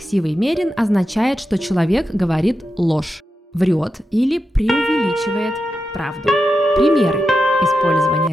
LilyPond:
<<
  \new Staff \with { instrumentName = "Pedal steel guitar" } { \time 4/4 \key bes \mixolydian \tempo 4 = 58 r1 | r8 bes'4 r8 d''4 c''4 | }
  \new Staff \with { instrumentName = "Celesta" } { \time 4/4 \key bes \mixolydian << { r8 d''2~ d''8 r4 | r2 aes'8 g'4. | } \\ { ees'4. f'2 r8 | r1 | } >> }
>>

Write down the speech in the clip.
сивый мерин» означает, что человек говорит ложь, врет или преувеличивает правду. Примеры использования